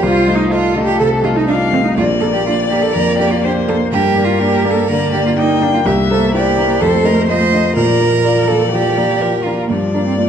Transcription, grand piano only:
0.03 C2
0.28 A3 D#5
0.52 F4 D#5
0.76 A3 D#5
1.00 C3
1.24 A3 D#5
1.49 F4 D#5
1.73 A3 D#5
1.97 A#1
2.23 A#3 D5
2.47 D4 D5
2.71 A#3 D5
2.95 F2
3.20 A#3 D5
3.44 D4 D5
3.68 A#3 D5
3.92 G2
4.16 A#3 D5
4.41 D4 D5
4.65 A#3 D5
4.89 D3
5.13 A#3 D5
5.38 D4 D5
5.61 A#3 D5
5.85 C2
6.10 A#3 C5
6.34 E4 C5
6.58 A#3 C5
6.81 F2
7.04 A3 D#5
7.29 F4 D#5
7.53 A3 D#5
7.76 A#2
8.00 A#3 D5
8.25 F4 D5
8.49 A#3 D5
8.73 F3
8.97 A#3 D5
9.21 F4 D5
9.46 A#3 D5
9.70 G2
9.94 A#3 D5
10.18 F4 D5

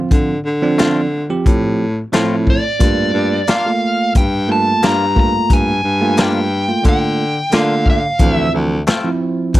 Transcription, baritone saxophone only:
0.11 D3
0.45 D3
1.46 A2
2.13 A2
2.80 G2
3.13 G2
4.15 G2
4.82 G2
5.50 G2
5.84 G2
6.84 D3
7.52 D3
8.19 D2
8.54 D2
9.55 D2

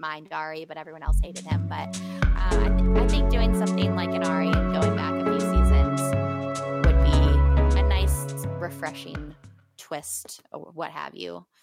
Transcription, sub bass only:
1.07 F#1
2.22 E1
2.51 F#1
2.67 F#1
3.38 F#1
5.55 B1
5.68 C#2
6.84 B1
7.13 C#2
7.28 C#2
7.99 C#2
10.02 E2

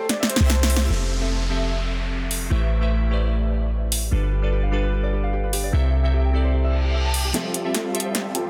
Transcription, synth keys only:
0.89 F3 C4 G4 A4 E5
1.20 F3 C4 G4 A4 E5
1.49 F3 C4 G4 A4 E5
2.50 A3 E4 G4 B4 C5 E5
2.81 A3 E4 G4 B4 C5 E5
3.09 A3 E4 G4 B4 C5
3.13 D5
4.11 G3 D4 F4 A4 B4
4.42 G3 D4 F4 A4 B4
4.71 G3 D4 F4 A4 B4
5.72 C3 C4 E4 A4 E5
6.03 C3 C4 E4 A4 E5
6.32 C3 C4 E4 A4 D5
7.33 F3 F4 G4 A4 E5
7.64 F3 F4 G4 A4 E5
7.94 F3 F4 G4 A4 E5

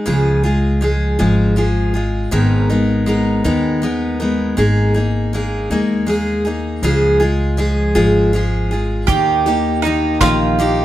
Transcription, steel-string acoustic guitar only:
0.06 C#3 F3 G#3 F4 G#4
0.43 G#3 F4 G#4
0.81 F3 G#3 F4 G#4
1.19 C#3 F3 G#3 F4 G#4
1.56 F3 G#3 F4 G#4
1.94 G#3 F4 G#4
2.31 G#2 D#3 G#3 B3 D#4 A#4
2.70 G#3 B3 D#4 A#4
3.06 G#3 B3 D#4 A#4
3.44 G#2 D#3 G#3 B3 D#4 A#4
3.82 G#3 B3 D#4 A#4
4.20 G#3 B3 D#4 A#4
4.57 G#3 A#3 D#4 G#4
4.94 A#3 D#4 G#4
5.33 G#3 A#3 D#4 G#4
5.71 G#3 A#3 D#4 G#4
6.07 G#3 A#3 D#4 G#4
6.45 A#3 D#4 G#4
6.83 C#3 F3 G#3 F4 G#4
7.20 G#3 F4 G#4
7.57 F3 G#3 F4 G#4
7.95 C#3 F3 G#3 F4 G#4
8.33 F3 G#3 F4 G#4
8.71 G#3 F4 G#4
9.08 D#3 A#3 D#4 G4
9.46 A#3 D#4 G4
9.84 D#3 A#3 D#4 G4
10.21 D#3 A#3 D#4 G4
10.59 D#3 A#3 D#4 G4

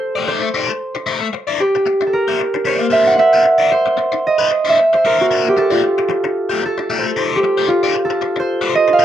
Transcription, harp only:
Already playing: A4 C5
0.28 C5
1.60 G4
2.07 A4
2.13 A#4
2.67 C5
2.92 E5
3.07 F#5
3.19 E5
3.72 C5
4.27 D#5
4.69 E5
4.94 C5
5.06 A#4
5.21 F#4
5.48 G4
5.58 A4
5.72 F4
6.65 A4
6.99 C5
7.36 G4
7.68 F4
8.05 A4
8.40 C5
8.75 D#5
8.93 F5

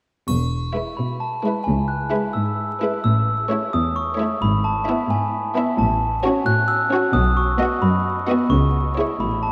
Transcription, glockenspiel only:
0.28 C#6
0.97 B5
1.20 A5
1.64 G#5
1.88 F#6
2.33 E6
3.04 E6
3.73 D#6
3.96 C#6
4.42 B5
4.64 A5
5.10 G#5
5.79 A5
6.46 F#6
6.68 E6
7.13 D#6
7.37 C#6
7.82 B5
8.50 C#6
9.20 B5
9.43 A5

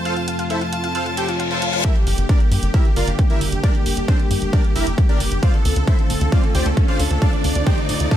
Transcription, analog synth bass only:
2.07 G1
2.18 G1
2.52 G2
2.63 G1
2.96 G1
3.08 G1
3.41 G1
3.52 G1
3.86 G1
3.97 G1
4.31 G2
4.42 G1
4.75 G1
4.87 G1
5.20 G1
5.31 G1
5.65 D2
5.76 D2
6.10 D1
6.21 D2
6.55 D2
6.66 D2
6.99 D2
7.11 D2
7.44 D2
7.55 D2
7.89 D1
8.00 D2

